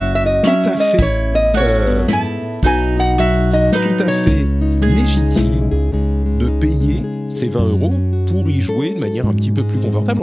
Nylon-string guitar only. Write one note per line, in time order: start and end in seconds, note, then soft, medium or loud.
0.00 0.44 F#3 medium
0.00 0.96 C#4 medium
0.00 0.24 E4 medium
0.24 0.97 E4 medium
0.45 0.77 F#3 medium
0.77 0.98 G#3 medium
0.99 2.08 A2 medium
1.33 1.87 B3 medium
1.54 2.60 A3 medium
1.87 2.63 B3 medium
2.08 2.41 G#2 medium
2.42 2.63 A2 medium
2.63 3.72 B2 medium
2.63 3.17 F#3 medium
2.63 2.97 D#4 medium
2.63 4.26 F#4 medium
2.63 4.26 B4 medium
2.98 3.53 D#4 medium
3.18 4.28 F#3 medium
3.53 4.31 D#4 medium
3.74 4.06 A2 medium
4.07 4.28 B2 medium
4.28 5.91 C#3 medium
4.61 5.16 D#4 medium
4.82 5.89 G#3 medium
5.17 5.90 D#4 medium
5.38 5.90 E4 medium
5.71 5.93 G#4 medium
5.92 7.57 C#3 medium
5.92 6.25 G#3 soft
5.92 6.47 D#4 soft
5.92 7.03 G#4 soft
6.26 6.79 G#3 soft
6.48 7.55 D#4 soft
6.80 7.54 G#3 soft
7.04 7.36 G#4 soft
7.37 7.58 G#4 soft
7.57 9.56 F#3 soft
7.91 8.44 C#4 medium
8.13 9.26 F#4 soft
8.46 9.20 C#4 soft
8.69 9.01 A4 soft
9.03 9.21 A4 soft
9.23 10.19 G#2 medium
9.57 10.09 G#3 medium
9.77 10.19 C4 soft
10.10 10.19 G#3 soft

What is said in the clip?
tout à fait, euh, tout à fait légitime de payer ces 20 euros pour y jouer de manière un petit peu plus confortable.